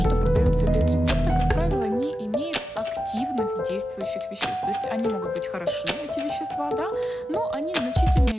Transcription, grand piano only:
\new Staff \with { instrumentName = "Grand piano" } { \time 4/4 \key b \phrygian \tempo 4 = 144 a'8 b'4 dis''4 e''8 fis''8 b'8 | g'8 b'4 d''4 e''8 g''8 fis''8 | a'8 c''4 e''4 fis''8 g''8 c''8 | a'8 c''4 d''4 e''8 g''8 fis''8 |
a'8 b'4 dis''4 e''8 fis''8 b'8 | }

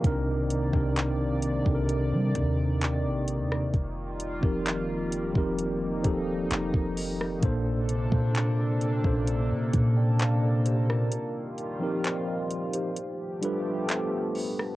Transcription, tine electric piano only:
\new Staff \with { instrumentName = "Tine electric piano" } { \time 4/4 \key c \dorian \tempo 4 = 65 << { ees''16 r2. r8. | r1 | r2 r8. <d'' g''>16 <c'' f''>16 <a' d''>16 <g' c''>16 <f' bes'>16~ | <f' bes'>16 r8. <g' c''>16 <bes' ees''>8 <g' c''>8 r8. a'4 | } \\ { <c c' d' ees' bes'>8. <c c' d' ees' bes'>4 <c c' d' ees' a' bes'>4.~ <c c' d' ees' a' bes'>16 r8 | r8. <f c' ees' g' bes'>4 <f c' ees' g' bes'>8. <f c' ees' g' a'>4~ <f c' ees' g' a'>16 r16 | <bes, bes d' a' c''>8. <bes, bes d' a' c''>4 <bes, bes des' d' a' c''>4.~ <bes, bes des' d' a' c''>16 r8 | r8. <f c' ees' g' bes'>4 r8. <g d' f' a' b'>4~ <g d' f' a' b'>16 r16 | } >> }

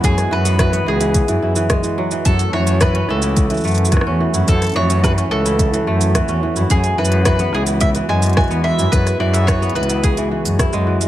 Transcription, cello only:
\new Staff \with { instrumentName = "Cello" } { \clef bass \time 4/4 \key e \mixolydian \tempo 4 = 108 fis,8 fis,4 cis,8. fis,16 fis,16 r4 r16 | fis,8 fis,4 cis,4 fis,8. e,8 fis,16 | fis,8 fis,4 cis,4 fis,8. e,8 fis,16 | fis,8 fis,4 cis,4 fis,8. e,8 fis,16 |
fis,8 fis,4 cis,4 r16 fis,8 fis,16 r8 | }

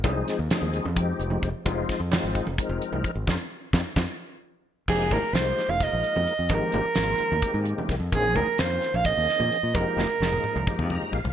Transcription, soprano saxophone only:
\new Staff \with { instrumentName = "Soprano saxophone" } { \time 7/8 \key f \minor \tempo 4 = 130 r2. r8 | r2. r8 | r2. r8 | aes'8 bes'8 c''8. f''16 ees''4. |
bes'2. r8 | aes'8 bes'8 c''8. f''16 ees''4. | bes'2. r8 | }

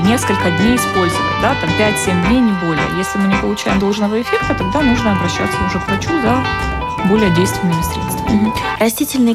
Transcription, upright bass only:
\new Staff \with { instrumentName = "Upright bass" } { \clef bass \time 12/8 \key g \major \tempo 4. = 110 g,,4 g,8 r16 g,8. g,,8 r16 fis,,8 g,,8 r16 g,,8 r8 g,16 r16 | c,16 r4 r16 c,16 r4 r16 c,16 r8. c,16 r4. r16 | g,,4 g,,8 r16 g,,8. fis,,8. g,8 r16 g,,8 r8 g,,8 r16 g,16 | c,8 r8 c,8. a,8. c8 r16 e,8 b,,8 r16 g,8 r16 c8 r16 | }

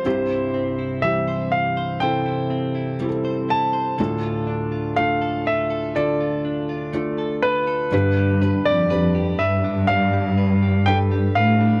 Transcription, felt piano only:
<<
  \new Staff \with { instrumentName = "Felt piano" } { \time 4/4 \key g \mixolydian \tempo 4 = 61 <c' e' g'>4 <e c' g'>4 <c' e' a'>4 <c' e' g' a'>4 | <d' f' a'>4 <d' f' a'>4 <d' f' a'>4 <d' f' a'>4 | <d' g' b'>8 <d' g' b'>8 <d' g' b'>4 <d' g' d''>4 <d' g' a'>4 | }
  \new Staff \with { instrumentName = "Felt piano" } { \clef bass \time 4/4 \key g \mixolydian <c, g,>1 | <d, a,>1 | <g, d>4. r2 r8 | }
>>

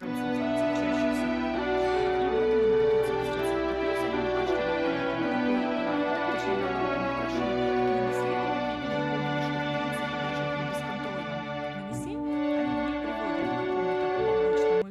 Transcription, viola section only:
\new Staff \with { instrumentName = "Viola section" } { \time 4/4 \key b \minor \tempo 4 = 81 b2 d'8 cis8 b8 cis8 | d'8 e'8 e'8 d'8 d'8 cis'8 b8 e'8 | d'4 cis'4 b4 d'4 | d'2.~ d'8 r8 |
r8 d'4 d'4 d'4 d'8 | }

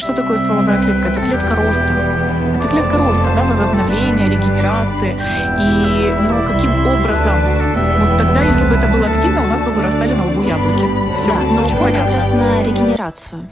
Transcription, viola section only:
\new Staff \with { instrumentName = "Viola section" } { \time 2/4 \key c \major \tempo 4 = 93 c'2 | b2~ | b4 a4 | d'4. r8 |
\key g \major e'2~ | e'4 d'4 | b2 | a4 d'8 c'8 |
<b d'>8 <g b>8 <fis d'>8 <a c'>8 | <b d'>8 <g b>8 <b d'>8 <g b>8 | }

